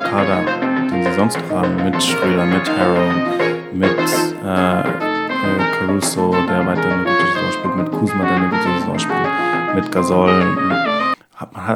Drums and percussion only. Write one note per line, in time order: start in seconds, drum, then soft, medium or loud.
0.03 high conga soft
0.03 maracas soft
0.17 cowbell medium
0.17 high conga loud
0.17 claves medium
0.17 maracas soft
0.32 cowbell medium
0.32 high conga soft
0.32 maracas medium
0.47 cowbell loud
0.47 high conga soft
0.47 maracas loud
0.62 cowbell medium
0.62 high conga soft
0.62 claves medium
0.62 maracas soft
0.76 cowbell medium
0.76 high conga medium
0.76 maracas soft
0.91 maracas medium
1.05 cowbell loud
1.05 high conga soft
1.05 claves medium
1.05 maracas medium
1.20 high conga soft
1.20 maracas soft
1.35 cowbell medium
1.35 high conga loud
1.35 claves medium
1.35 maracas soft
1.49 high conga soft
1.49 maracas medium
1.63 cowbell loud
1.63 high conga soft
1.63 maracas loud
1.78 cowbell medium
1.78 high conga soft
1.78 maracas soft
1.93 cowbell medium
1.93 high conga medium
1.93 claves medium
1.93 maracas soft
2.08 high conga medium
2.08 maracas medium
2.22 cowbell loud
2.22 high conga soft
2.22 maracas medium
2.37 high conga soft
2.37 maracas soft
2.51 cowbell medium
2.51 high conga loud
2.51 claves medium
2.51 maracas soft
2.66 cowbell medium
2.66 high conga soft
2.66 maracas medium
2.81 cowbell loud
2.81 high conga soft
2.81 maracas loud
2.96 cowbell medium
2.96 high conga soft
2.96 claves medium
2.96 maracas soft
3.10 cowbell medium
3.10 high conga medium
3.10 maracas soft
3.25 maracas medium
3.39 cowbell loud
3.39 high conga loud
3.39 claves loud
3.39 maracas loud
3.83 cowbell loud
3.83 high conga loud
3.83 claves medium
3.83 maracas loud
3.98 cowbell loud
3.98 high conga medium
3.98 claves loud
3.98 maracas loud
4.12 cowbell loud
4.12 high conga loud
4.12 claves loud
4.12 maracas loud
4.56 high conga soft
4.56 maracas loud
4.71 high conga soft
4.71 maracas soft
4.85 high conga loud
4.85 claves medium
4.85 maracas soft
5.00 high conga soft
5.00 maracas medium
5.15 high conga soft
5.15 maracas medium
5.29 high conga soft
5.29 claves medium
5.29 maracas soft
5.44 high conga medium
5.44 maracas soft
5.58 high conga medium
5.58 maracas medium
5.73 high conga soft
5.73 claves medium
5.73 maracas medium
5.88 high conga soft
5.88 maracas soft
6.02 high conga loud
6.02 claves medium
6.02 maracas soft
6.17 high conga soft
6.17 maracas medium
6.31 high conga soft
6.31 maracas loud
6.46 high conga soft
6.46 maracas soft
6.60 high conga medium
6.60 claves medium
6.60 maracas soft
6.75 high conga medium
6.75 maracas medium
6.90 high conga soft
6.90 maracas loud
7.04 high conga soft
7.04 maracas soft
7.19 high conga loud
7.19 claves medium
7.19 maracas soft
7.34 high conga soft
7.34 maracas medium
7.49 high conga soft
7.49 maracas medium
7.63 high conga soft
7.63 claves medium
7.63 maracas soft
7.78 high conga medium
7.78 maracas soft
7.92 high conga medium
7.92 maracas medium
8.07 high conga soft
8.07 claves medium
8.07 maracas loud
8.22 high conga soft
8.22 maracas soft
8.36 high conga medium
8.36 claves medium
8.36 maracas soft
8.51 high conga soft
8.51 maracas medium
8.65 high conga soft
8.65 maracas loud
8.80 high conga soft
8.80 maracas soft
8.94 high conga medium
8.94 claves medium
8.94 maracas soft
9.09 high conga medium
9.09 maracas medium
9.24 high conga soft
9.24 maracas loud
9.38 high conga soft
9.38 maracas soft
9.53 high conga loud
9.53 claves medium
9.53 maracas soft
9.68 high conga soft
9.68 maracas medium
9.82 high conga soft
9.82 maracas loud
9.97 high conga soft
9.97 claves medium
9.97 maracas soft
10.12 high conga medium
10.12 maracas soft
10.26 maracas medium
10.40 high conga soft
10.40 claves medium
10.40 maracas loud
10.55 high conga soft
10.55 maracas soft
10.70 high conga loud
10.70 claves medium
10.70 maracas soft
10.85 high conga soft
10.85 maracas medium
11.00 high conga soft
11.00 maracas loud